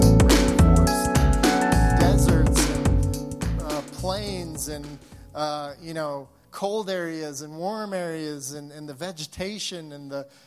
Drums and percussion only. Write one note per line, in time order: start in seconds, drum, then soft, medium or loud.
0.02 closed hi-hat medium
0.02 tambourine medium
0.20 kick medium
0.20 closed hi-hat medium
0.30 snare loud
0.30 clap medium
0.30 closed hi-hat medium
0.30 tambourine loud
0.48 closed hi-hat soft
0.59 kick medium
0.59 closed hi-hat medium
0.76 closed hi-hat medium
0.87 closed hi-hat medium
0.87 tambourine medium
1.05 closed hi-hat soft
1.15 kick medium
1.15 clap medium
1.15 closed hi-hat medium
1.15 tambourine medium
1.33 closed hi-hat medium
1.44 snare loud
1.44 clap medium
1.44 closed hi-hat medium
1.44 tambourine medium
1.61 closed hi-hat medium
1.72 kick loud
1.72 open hi-hat medium
1.72 tambourine medium
1.90 closed hi-hat medium
2.00 kick loud
2.00 closed hi-hat medium
2.00 tambourine medium
2.18 closed hi-hat medium
2.29 kick loud
2.29 closed hi-hat medium
2.29 tambourine medium
2.46 kick medium
2.46 closed hi-hat medium
2.57 snare loud
2.57 clap medium
2.57 closed hi-hat medium
2.57 tambourine medium
2.75 closed hi-hat soft
2.85 kick loud
2.85 closed hi-hat medium
3.03 closed hi-hat medium
3.14 closed hi-hat medium
3.14 tambourine medium
3.31 closed hi-hat soft
3.42 kick medium
3.42 clap medium
3.42 closed hi-hat medium
3.42 tambourine medium
3.60 closed hi-hat medium
3.70 snare loud
3.70 clap medium
3.70 closed hi-hat medium
3.70 tambourine medium
3.88 closed hi-hat medium
3.98 open hi-hat medium
3.98 tambourine medium
4.17 closed hi-hat medium
4.27 closed hi-hat medium
4.45 closed hi-hat medium
4.55 kick loud
4.55 closed hi-hat medium
4.73 kick medium
4.73 closed hi-hat soft
4.83 snare loud
4.83 clap medium
4.83 closed hi-hat medium
5.01 snare medium
5.01 closed hi-hat soft
5.12 kick loud
5.12 open hi-hat medium
5.29 closed hi-hat medium
5.40 closed hi-hat medium
5.58 closed hi-hat soft
5.68 kick medium
5.68 clap medium
5.68 closed hi-hat medium
5.86 closed hi-hat medium
5.97 snare loud
5.97 clap medium
5.97 closed hi-hat medium
6.15 closed hi-hat medium
6.25 open hi-hat medium
6.43 closed hi-hat medium